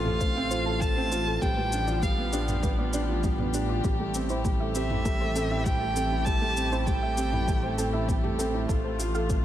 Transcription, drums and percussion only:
0.05 mid tom medium
0.21 kick loud
0.21 shaker soft
0.51 shaker medium
0.81 kick loud
0.81 shaker soft
1.12 shaker medium
1.42 kick loud
1.42 shaker soft
1.72 shaker medium
1.88 shaker soft
2.03 kick loud
2.03 shaker soft
2.33 shaker medium
2.48 mid tom medium
2.48 shaker soft
2.63 kick loud
2.63 shaker soft
2.93 shaker medium
3.23 kick loud
3.23 shaker soft
3.38 mid tom medium
3.54 shaker medium
3.84 kick loud
3.84 shaker soft
4.14 shaker medium
4.29 shaker soft
4.45 kick loud
4.45 shaker soft
4.75 shaker medium
4.90 mid tom medium
5.05 kick loud
5.05 shaker soft
5.36 shaker medium
5.66 kick loud
5.66 shaker soft
5.96 shaker medium
6.26 kick loud
6.26 shaker soft
6.57 shaker medium
6.72 shaker soft
6.87 kick loud
6.87 shaker soft
7.17 shaker medium
7.33 mid tom medium
7.48 kick loud
7.48 shaker soft
7.78 shaker medium
8.09 kick loud
8.09 shaker soft
8.24 mid tom medium
8.39 shaker medium
8.69 kick loud
8.69 shaker soft
9.00 shaker medium
9.15 shaker soft
9.30 kick loud
9.30 shaker soft

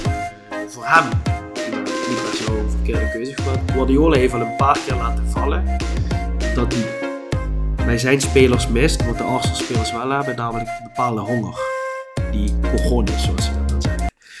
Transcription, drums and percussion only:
0.05 kick loud
0.96 snare loud
1.12 kick medium
1.26 kick medium
1.56 snare medium
1.73 cross-stick medium
1.87 snare medium
1.95 snare medium
2.03 snare medium
2.10 snare medium
2.17 snare medium
2.25 snare medium
2.33 snare loud
2.40 snare medium
2.47 kick loud
3.39 snare loud
3.54 kick medium
3.69 kick medium
4.15 kick medium
4.59 kick medium
4.76 snare loud
4.90 kick loud
5.81 snare loud
5.97 kick medium
6.11 kick medium
6.41 snare medium
6.72 snare loud
7.32 kick loud
8.23 snare loud
8.39 kick medium
8.53 kick medium
9.00 kick medium
9.44 kick medium
9.60 snare loud
9.75 kick loud
9.75 snare medium
12.17 kick loud
12.17 closed hi-hat medium
12.48 closed hi-hat soft
12.78 closed hi-hat medium
13.08 snare loud
13.08 closed hi-hat medium
13.24 kick medium
13.38 kick loud
13.38 closed hi-hat medium
13.69 closed hi-hat medium
13.85 kick medium
13.99 closed hi-hat medium

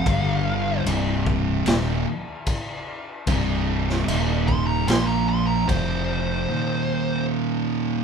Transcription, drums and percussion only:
0.06 kick loud
0.06 crash medium
0.86 crash medium
1.26 kick medium
1.66 snare loud
1.66 crash medium
2.46 kick medium
2.46 crash medium
3.27 kick loud
3.27 crash medium
3.89 snare soft
4.08 crash medium
4.48 kick medium
4.88 snare loud
4.88 crash medium
5.69 kick medium
5.69 crash medium

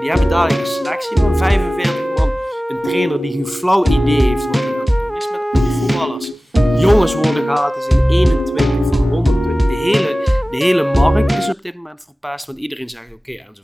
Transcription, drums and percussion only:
0.16 kick medium
0.16 closed hi-hat medium
0.50 snare loud
0.50 closed hi-hat medium
0.85 closed hi-hat medium
1.17 kick loud
1.17 closed hi-hat medium
1.50 kick medium
1.50 closed hi-hat medium
1.84 snare loud
1.84 closed hi-hat medium
2.17 kick medium
2.17 closed hi-hat medium
3.86 kick loud
3.86 closed hi-hat medium
4.20 kick medium
4.20 closed hi-hat medium
4.54 snare loud
4.54 closed hi-hat medium
4.87 kick medium
4.87 closed hi-hat medium
5.21 closed hi-hat medium
5.55 kick medium
5.55 closed hi-hat medium
5.89 snare loud
5.89 closed hi-hat medium
6.24 closed hi-hat medium
6.55 kick loud
6.55 closed hi-hat medium
6.89 kick medium
6.89 closed hi-hat medium
7.24 snare loud
7.24 closed hi-hat medium
7.57 closed hi-hat medium
7.91 kick medium
7.91 closed hi-hat medium
8.25 kick medium
8.25 closed hi-hat medium
8.59 snare loud
8.59 closed hi-hat medium
8.93 kick medium
8.93 closed hi-hat medium
9.26 kick loud
9.26 closed hi-hat medium
9.60 kick medium
9.60 closed hi-hat medium
9.94 snare loud
9.94 closed hi-hat medium
10.26 kick medium
10.26 closed hi-hat medium
10.61 closed hi-hat medium
10.95 kick medium
10.95 closed hi-hat medium
11.29 snare loud
11.29 closed hi-hat medium

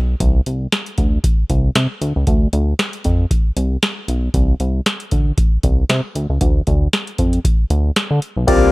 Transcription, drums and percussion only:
0.20 kick loud
0.20 closed hi-hat medium
0.46 closed hi-hat medium
0.72 snare loud
0.72 closed hi-hat medium
0.86 closed hi-hat soft
0.98 kick medium
0.98 closed hi-hat medium
1.24 kick loud
1.24 closed hi-hat loud
1.50 kick medium
1.50 closed hi-hat medium
1.75 snare loud
1.75 closed hi-hat medium
2.02 closed hi-hat medium
2.27 kick loud
2.27 closed hi-hat medium
2.53 closed hi-hat medium
2.79 snare loud
2.79 closed hi-hat medium
2.93 closed hi-hat medium
3.04 kick medium
3.04 closed hi-hat medium
3.31 kick loud
3.31 closed hi-hat loud
3.57 closed hi-hat medium
3.83 snare loud
3.83 closed hi-hat medium
4.08 closed hi-hat medium
4.34 kick loud
4.34 closed hi-hat medium
4.60 closed hi-hat medium
4.86 snare loud
4.86 closed hi-hat medium
5.00 closed hi-hat medium
5.11 kick medium
5.11 closed hi-hat medium
5.38 kick loud
5.38 closed hi-hat loud
5.63 kick medium
5.63 closed hi-hat medium
5.89 snare loud
5.89 closed hi-hat medium
6.15 closed hi-hat medium
6.41 kick loud
6.41 closed hi-hat medium
6.67 kick medium
6.67 closed hi-hat medium
6.93 snare medium
6.93 closed hi-hat medium
7.07 closed hi-hat medium
7.18 kick medium
7.18 closed hi-hat medium
7.33 closed hi-hat medium
7.45 kick loud
7.45 closed hi-hat loud
7.70 closed hi-hat medium
7.96 snare loud
7.96 closed hi-hat medium
8.22 closed hi-hat medium
8.48 kick loud
8.48 closed hi-hat loud
8.48 crash loud

